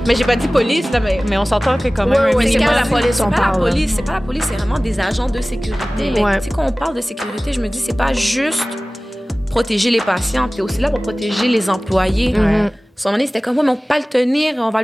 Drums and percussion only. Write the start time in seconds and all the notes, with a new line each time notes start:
0.05 kick, tambourine
0.15 cross-stick, clap
0.23 clap, closed hi-hat
0.40 snare
0.49 high tom
0.58 snare, closed hi-hat
0.67 mid tom
0.75 closed hi-hat, tambourine
0.84 snare
0.93 kick, closed hi-hat
1.10 closed hi-hat
1.19 cross-stick
1.27 closed hi-hat
1.62 clap, closed hi-hat
1.71 cross-stick
1.80 kick, closed hi-hat, tambourine
1.97 closed hi-hat
2.15 closed hi-hat, tambourine
2.32 kick, closed hi-hat
2.50 closed hi-hat
2.59 cross-stick
2.67 closed hi-hat
2.84 tambourine
2.94 cross-stick, clap
3.02 clap, closed hi-hat
3.19 closed hi-hat
3.37 closed hi-hat
3.54 closed hi-hat
3.71 kick, closed hi-hat
3.89 closed hi-hat
3.98 cross-stick
4.06 closed hi-hat
4.41 clap, closed hi-hat
4.50 cross-stick
4.59 kick, closed hi-hat, tambourine
4.76 closed hi-hat
4.94 closed hi-hat
5.03 tambourine
5.11 kick, closed hi-hat
5.28 closed hi-hat
5.38 cross-stick
5.46 closed hi-hat
5.63 kick, tambourine
5.72 cross-stick, clap
5.81 clap, closed hi-hat
5.98 closed hi-hat
6.16 closed hi-hat
6.33 closed hi-hat
6.51 kick, closed hi-hat
6.68 closed hi-hat
6.77 cross-stick
6.86 closed hi-hat
7.20 clap, closed hi-hat
7.30 cross-stick
7.38 kick, closed hi-hat, tambourine
7.55 closed hi-hat
7.73 closed hi-hat, tambourine
7.90 kick, closed hi-hat
8.08 closed hi-hat
8.17 cross-stick
8.25 closed hi-hat
8.52 cross-stick, clap
8.60 clap, closed hi-hat
8.78 closed hi-hat
8.95 closed hi-hat
9.12 closed hi-hat
9.30 kick, closed hi-hat
9.47 closed hi-hat
9.56 cross-stick
9.65 closed hi-hat
10.00 clap, closed hi-hat
10.17 kick, closed hi-hat, tambourine
10.23 tambourine
10.29 tambourine
10.34 closed hi-hat
10.52 closed hi-hat, tambourine
10.69 kick, closed hi-hat
10.87 closed hi-hat
10.96 cross-stick
11.04 closed hi-hat
11.22 tambourine
11.31 cross-stick, clap
11.35 clap
11.39 clap, closed hi-hat
11.44 clap
11.57 closed hi-hat
11.74 closed hi-hat
11.91 kick, closed hi-hat, tambourine
12.09 kick
12.26 kick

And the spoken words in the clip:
Mais j'ai pas dit police, là, mais, mais on s'entend que quand même. Ouais, c'est pas la police, on parle, là. police, c'est pas la police, c'est vraiment des agents de sécurité. Mais tu sais, quand on parle de sécurité, je me dis, c'est pas juste protéger les patients, t'es aussi là pour protéger les employés. Mhm. À ce moment donné, c'était comme, ouais, mais on peut pas le tenir, on va